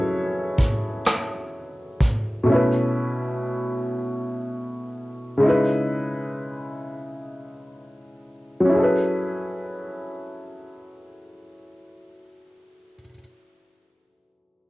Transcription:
Already playing: F#3 C#4 E4 G#4 A4 B4 C#5
0.58 kick, closed hi-hat
1.05 cross-stick, closed hi-hat
2.00 kick, closed hi-hat
2.43 B2 A3
2.49 C#4 E4
2.55 B4
5.37 C#3 G#3
5.43 D#4 E4
5.49 B4
8.60 F#3
8.65 C#4
8.69 E4
8.74 G#4
8.79 A4
8.83 B4

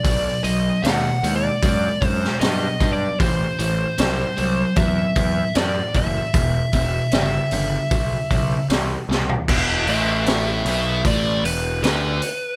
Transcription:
Already playing: D5
0.04 B1 B2 F#3, kick, open hi-hat
0.44 B1 B2 F#3 D#5, open hi-hat
0.82 D#2 B2 G#3 F#5, snare, open hi-hat
1.23 D#2 B2 G#3, open hi-hat
1.36 D5
1.62 F#2 B2 G#3, kick, open hi-hat
2.02 F#2 B2 G#3, kick, open hi-hat
2.07 C5
2.24 snare
2.40 G2 B2 F#3 D#5, snare, open hi-hat
2.80 G2 B2 F#3, kick, open hi-hat
2.93 D5
3.20 A1 A2 E3 C5, kick, open hi-hat
3.59 A1 A2 E3, open hi-hat
3.98 C2 A2 F#3, snare, open hi-hat
4.37 C2 A2 F#3, open hi-hat
4.76 E2 A2 F#3 E5, kick, open hi-hat
5.16 E2 A2 F#3, kick, open hi-hat
5.55 F#2 A2 E3 D5, snare, open hi-hat
5.94 F#1 A2 E3 E5, kick, open hi-hat
6.34 E1 E2 B2, kick, open hi-hat
6.73 E1 E2 B2, kick, open hi-hat
7.11 G1 E2 C#3, snare, open hi-hat
7.51 G1 E2 C#3, open hi-hat
7.91 B1 E2 C#3, kick, open hi-hat
8.31 B1 E2 C#3, kick, open hi-hat
8.70 C2 E2 B2, snare, open hi-hat
9.09 C2 E2 B2, snare
9.29 floor tom
9.48 E1 E2, kick, crash
9.87 A1 A2 E5, open hi-hat
10.26 snare, open hi-hat
10.65 B1 B2, open hi-hat
11.05 A1 A2 D5, kick, open hi-hat
11.44 E1 E2 B4, open hi-hat
11.83 D2 D3 B4, snare, open hi-hat
12.22 open hi-hat

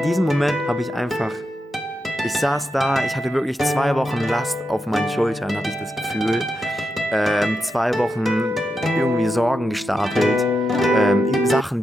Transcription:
Already playing: E3 D5 E5
0.30 D5
0.48 B4
1.11 A4
1.74 G5
2.05 E5
2.19 A5
2.35 A5
2.80 G5
2.96 E5
3.59 D3 D5
4.05 B5 D6
4.11 A5
4.16 E5 G5
4.23 D5
4.28 B4
4.93 D3 D5
5.49 E5
5.64 G5
5.97 G5
6.04 G5
6.10 G5
6.21 G5
6.27 G5
6.33 G5
6.41 G5
6.48 G5
6.62 E5
6.78 E5
6.96 E5
7.26 D5
7.42 E5
7.71 D5
7.93 A4
8.26 B4
8.56 D5
8.77 G5
8.82 E3 E5
9.97 B5 D6
10.04 G5 A5
10.11 E5
10.15 B2 D5
10.21 B4
10.69 B3 D4
10.75 E4 G4
10.81 A4 B4
11.33 G4
11.50 A4

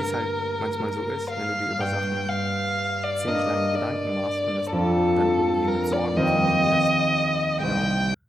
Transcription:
Already playing: G2 A#3 D4 A#4
1.30 F5
1.79 G2 G5
2.29 F5
3.03 D5
3.26 A#3 D4 A#4 D#5
3.75 D5
4.72 F2 D4 A4
5.68 A#4
5.92 D5
6.16 D#2 C4 D#4 C5 D#5
7.63 C2 G5

